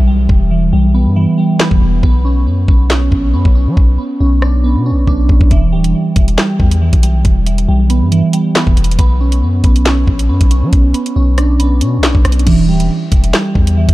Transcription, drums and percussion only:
0.29 kick
1.60 snare, clap
1.71 kick
2.03 kick
2.68 kick
2.90 snare, clap
3.12 kick
3.45 kick
3.77 kick
4.42 cross-stick
5.07 kick
5.29 kick
5.41 kick
5.51 kick, closed hi-hat
5.84 closed hi-hat
6.16 kick, closed hi-hat
6.28 closed hi-hat
6.38 snare, clap
6.60 kick
6.71 closed hi-hat
6.93 kick, closed hi-hat
7.03 closed hi-hat
7.25 kick, closed hi-hat
7.46 closed hi-hat
7.58 closed hi-hat
7.90 closed hi-hat
8.12 closed hi-hat
8.33 closed hi-hat
8.55 snare, clap
8.67 kick
8.77 closed hi-hat
8.84 closed hi-hat
8.91 closed hi-hat
8.99 kick, closed hi-hat
9.32 closed hi-hat
9.64 kick, closed hi-hat
9.76 closed hi-hat
9.86 snare, clap
10.07 kick
10.19 closed hi-hat
10.41 kick, closed hi-hat
10.51 closed hi-hat
10.73 kick, closed hi-hat
10.94 closed hi-hat
11.06 closed hi-hat
11.38 cross-stick, closed hi-hat
11.60 closed hi-hat
11.81 closed hi-hat
12.03 snare, clap
12.15 kick
12.25 cross-stick, closed hi-hat
12.32 closed hi-hat
12.39 closed hi-hat
12.47 kick, closed hi-hat, crash
12.80 closed hi-hat
13.12 kick, closed hi-hat
13.24 closed hi-hat
13.34 snare, clap
13.55 kick
13.67 closed hi-hat
13.89 kick, closed hi-hat

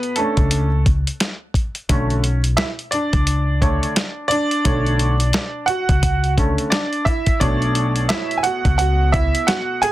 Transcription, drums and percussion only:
0.03 closed hi-hat
0.16 closed hi-hat
0.37 kick, closed hi-hat
0.51 closed hi-hat
0.86 kick, closed hi-hat
1.07 closed hi-hat
1.20 snare, closed hi-hat
1.54 kick, closed hi-hat
1.75 closed hi-hat
1.89 kick, closed hi-hat
2.10 closed hi-hat
2.24 closed hi-hat
2.44 closed hi-hat
2.57 snare, closed hi-hat
2.79 closed hi-hat
2.92 closed hi-hat
3.13 kick, closed hi-hat
3.27 closed hi-hat
3.62 kick, closed hi-hat
3.83 closed hi-hat
3.96 snare, closed hi-hat
4.31 closed hi-hat
4.51 closed hi-hat
4.65 kick, closed hi-hat
4.86 closed hi-hat
4.99 closed hi-hat
5.20 closed hi-hat
5.33 snare, closed hi-hat
5.68 closed hi-hat
5.89 kick, closed hi-hat
6.03 kick, closed hi-hat
6.24 closed hi-hat
6.38 kick, closed hi-hat
6.58 closed hi-hat
6.72 snare, closed hi-hat
6.93 closed hi-hat
7.06 kick, closed hi-hat
7.26 kick, closed hi-hat
7.41 kick, closed hi-hat
7.62 closed hi-hat
7.75 closed hi-hat
7.96 closed hi-hat
8.09 snare, closed hi-hat
8.31 closed hi-hat
8.44 closed hi-hat
8.65 kick, closed hi-hat
8.79 closed hi-hat
9.14 kick, closed hi-hat
9.35 closed hi-hat
9.48 snare, closed hi-hat
9.83 closed hi-hat

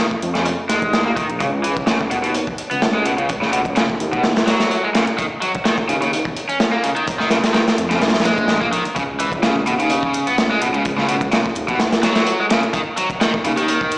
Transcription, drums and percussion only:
0.11 kick
0.22 closed hi-hat
0.35 snare, closed hi-hat
0.45 closed hi-hat
0.69 snare, closed hi-hat
0.82 kick, closed hi-hat
0.93 snare, closed hi-hat
1.16 kick, closed hi-hat
1.30 closed hi-hat
1.40 kick, closed hi-hat
1.64 closed hi-hat
1.77 kick, closed hi-hat
1.87 snare, closed hi-hat
2.01 kick
2.11 closed hi-hat
2.24 closed hi-hat
2.34 closed hi-hat
2.47 kick
2.58 closed hi-hat
2.71 closed hi-hat
2.82 snare, closed hi-hat
3.05 closed hi-hat
3.18 closed hi-hat
3.29 kick, closed hi-hat
3.42 snare
3.53 closed hi-hat
3.65 kick, closed hi-hat
3.76 snare, closed hi-hat
3.90 kick
4.00 closed hi-hat
4.13 kick, closed hi-hat
4.24 snare, closed hi-hat
4.36 snare, closed hi-hat
4.47 snare, closed hi-hat
4.60 snare, closed hi-hat
4.71 closed hi-hat
4.95 snare, closed hi-hat
5.07 closed hi-hat
5.18 kick, closed hi-hat
5.42 closed hi-hat
5.55 kick, closed hi-hat
5.65 snare, closed hi-hat
5.78 kick
5.89 closed hi-hat
6.02 closed hi-hat
6.13 closed hi-hat
6.25 kick
6.37 closed hi-hat
6.49 closed hi-hat
6.60 snare, closed hi-hat
6.84 closed hi-hat
6.96 closed hi-hat
7.07 kick, closed hi-hat
7.20 snare
7.31 snare, closed hi-hat
7.44 snare, closed hi-hat
7.54 snare, closed hi-hat
7.68 snare, closed hi-hat
7.78 closed hi-hat
7.91 snare, closed hi-hat
8.01 snare, closed hi-hat
8.08 snare, closed hi-hat
8.14 snare, closed hi-hat
8.20 snare, closed hi-hat
8.25 snare, closed hi-hat
8.38 kick, closed hi-hat
8.48 snare, closed hi-hat
8.61 kick
8.73 closed hi-hat
8.85 closed hi-hat
8.96 kick, closed hi-hat
9.19 closed hi-hat
9.32 kick, closed hi-hat
9.43 snare, closed hi-hat
9.56 kick
9.66 closed hi-hat
9.79 closed hi-hat
9.90 closed hi-hat
10.03 kick
10.14 closed hi-hat
10.27 closed hi-hat
10.38 snare, closed hi-hat
10.62 closed hi-hat
10.74 closed hi-hat
10.85 kick, closed hi-hat
10.98 snare
11.09 closed hi-hat
11.21 kick, closed hi-hat
11.32 snare, closed hi-hat
11.46 kick
11.55 closed hi-hat
11.68 kick, closed hi-hat
11.80 snare, closed hi-hat
11.92 snare, closed hi-hat
12.03 snare, closed hi-hat
12.15 snare, closed hi-hat
12.26 closed hi-hat
12.50 snare, closed hi-hat
12.63 closed hi-hat
12.73 kick, closed hi-hat
12.97 closed hi-hat
13.10 kick, closed hi-hat
13.21 snare, closed hi-hat
13.34 kick
13.45 closed hi-hat
13.57 closed hi-hat
13.68 closed hi-hat
13.81 kick
13.91 closed hi-hat

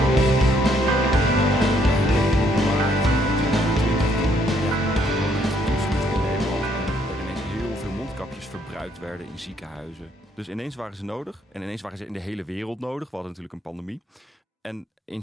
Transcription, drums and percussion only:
0.17 kick, open hi-hat
0.41 kick
0.65 snare, open hi-hat
1.13 kick, open hi-hat
1.50 snare
1.61 snare, open hi-hat
1.85 kick
2.09 kick, open hi-hat
2.33 kick
2.57 snare, open hi-hat
3.05 kick, open hi-hat
3.42 snare
3.53 snare, open hi-hat
3.77 kick
4.00 kick, open hi-hat
4.24 kick
4.48 snare, open hi-hat
4.96 kick, crash
5.33 snare
5.44 snare, open hi-hat
5.68 kick
5.92 kick, open hi-hat
6.16 kick
6.40 snare, open hi-hat
6.87 kick, open hi-hat
7.36 snare, open hi-hat
7.60 kick
7.84 kick, open hi-hat
8.08 kick
8.32 snare, open hi-hat
8.80 kick, open hi-hat
9.17 snare
9.28 snare, open hi-hat
9.52 kick
9.75 kick, open hi-hat
9.99 kick
10.23 snare, open hi-hat
10.71 kick, open hi-hat
11.19 snare, open hi-hat
11.43 kick
11.67 kick, open hi-hat
11.91 kick
12.14 snare, open hi-hat

